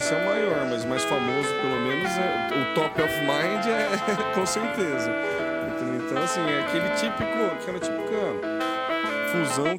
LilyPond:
<<
  \new Staff \with { instrumentName = "Grand piano" } { \time 4/4 \key a \minor \tempo 4 = 197 <e e' e''>4 <gis gis' b'>8 <e e' e''>4 <e e' e''>4 <g g' g''>8~ | <g g' g''>8 <c' c'' d''>8 <g g' g''>8 <c' c'' d''>4 <g g' g''>8 <g g' g''>4 | <e e' e''>4 <g g' a'>8 <e e' e''>4 <e e' e''>4 <f f' f''>8~ | <f f' f''>8 <a a' c''>8 <f f' f''>8 <a a' c''>4 <f f' f''>8 <d f' f''>4 |
<e e' e''>4 <gis gis' b'>8 <e e' e''>4 <e e' e''>4 <e e' e''>8 | r8 <a a' c''>8 <e e' e''>8 <a a' c''>4 <a a' c''>4 <e e' e''>8 | <e e' e''>8 <gis gis' b'>4 <e e' e''>8 <gis gis' b'>8 <gis gis' b'>4 <e e' e''>8~ | <e e' e''>8 <a a' c''>8 <e e' e''>8 <a a' c''>4 <a a' c''>4 <e e' e''>8 | }
  \new Staff \with { instrumentName = "Tenor saxophone" } { \time 4/4 \key a \minor d'2 r4 gis'4 | a'8 a'4. g'8 f'4. | e'4 e'8 g'4. c'4 | d'8 c'4 c'4. d'8 d'8~ |
d'2.~ d'8 r8 | c'4 \tuplet 3/2 { e'4 d'8~ } d'4 c'8 e'8~ | e'8 r2. r8 | c'4 \tuplet 3/2 { e'4 d'8~ } d'4 c'8 e'8 | }
  \new Staff \with { instrumentName = "Fretless electric bass" } { \clef bass \time 4/4 \key a \minor e,4. b,,4 a,,8 g,,4~ | g,,4. d,4. a,,4~ | a,,4. e,4 e,8 d,4~ | d,4. d,4. e,4~ |
e,4. e,4 b,,8 a,,4~ | a,,4. e,4. e,4~ | e,4. b,,4. a,,4~ | a,,4. a,4. e,4 | }
>>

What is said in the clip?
se é o maior, mas o mais famoso, pelo menos, é, o top of mind é com certeza. Entendeu? Então, assim, é aquele típico, aquela típica fusão